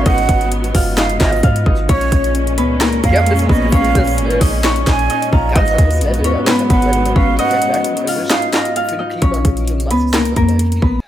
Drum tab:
HH |xxxxxxo-xxxxxx--|xxxxxxx-xxxxxx--|xxxxxxo-xxxxxx--|xxxxxxx-xxxxxx--|
CP |--------x-x-----|--------x-------|--------x-x-----|--------x-------|
SD |--------o-o-----|--------o-------|--------o-o-----|--------o-------|
BD |o-o---o---o-o-o-|o-o-------o---o-|o-o---o---o---o-|o-o-------o---o-|

HH |xxxxxxo-xxxxxx--|xxxxxxx-xxxxxx--|
CP |--------x-x-----|--------x-------|
SD |--------o-o-----|--------o-------|
BD |----------------|o-o-------o---o-|